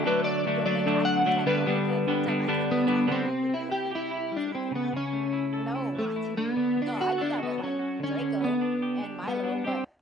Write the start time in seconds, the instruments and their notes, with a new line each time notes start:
0.05 overdriven electric guitar D3 F#3 A3 D4, clean electric guitar B4
0.24 clean electric guitar D5
0.46 overdriven electric guitar D3 F#3 A3 D4
0.65 overdriven electric guitar D3 F#3 A3 D4, clean electric guitar D5
0.86 overdriven electric guitar D3 F#3 A3 D4
1.05 clean electric guitar F#5
1.26 overdriven electric guitar D3 F#3 A3 D4
1.46 overdriven electric guitar D3 G3 B3 D4, clean electric guitar B4
1.66 overdriven electric guitar D3 G3 B3 D4
2.07 overdriven electric guitar D3 G3 B3 D4
2.27 overdriven electric guitar D3 G3 B3 D4
2.48 overdriven electric guitar D3 G3 B3 D4
2.71 clean electric guitar B3
2.87 overdriven electric guitar D3 G3 B3 D4
3.08 overdriven electric guitar D3 G3 B3 D4, clean electric guitar C4
3.28 overdriven electric guitar C3
3.49 overdriven electric guitar C4
3.54 clean electric guitar E4
3.69 overdriven electric guitar E4, clean electric guitar G4
3.91 overdriven electric guitar G4
3.95 clean electric guitar E4
4.11 overdriven electric guitar E4
4.32 overdriven electric guitar G3
4.37 clean electric guitar D4
4.52 clean electric guitar C4, overdriven electric guitar E4
4.72 overdriven electric guitar C#3, clean electric guitar B3
4.93 overdriven electric guitar C#3, clean electric guitar C#4
5.14 overdriven electric guitar A3
5.34 overdriven electric guitar E4
5.54 overdriven electric guitar A4
5.75 overdriven electric guitar E4
5.95 overdriven electric guitar E3, clean electric guitar A3
6.16 overdriven electric guitar E4
6.37 overdriven electric guitar D3, clean electric guitar B3
6.56 overdriven electric guitar D3
6.77 overdriven electric guitar B3
6.82 clean electric guitar D4
6.97 overdriven electric guitar F#4, clean electric guitar F#4
7.18 clean electric guitar D4, overdriven electric guitar A4
7.38 overdriven electric guitar F#4
7.43 clean electric guitar B3
7.58 overdriven electric guitar F#3
7.63 clean electric guitar C#4
7.79 overdriven electric guitar F#4
8.00 overdriven electric guitar D3, clean electric guitar C#4
8.20 overdriven electric guitar D3
8.41 overdriven electric guitar B3, clean electric guitar B3
8.61 overdriven electric guitar D4
8.82 overdriven electric guitar G4
9.02 overdriven electric guitar D4
9.23 overdriven electric guitar G3
9.28 clean electric guitar B3
9.44 overdriven electric guitar D4
9.64 clean electric guitar C4, overdriven electric guitar G4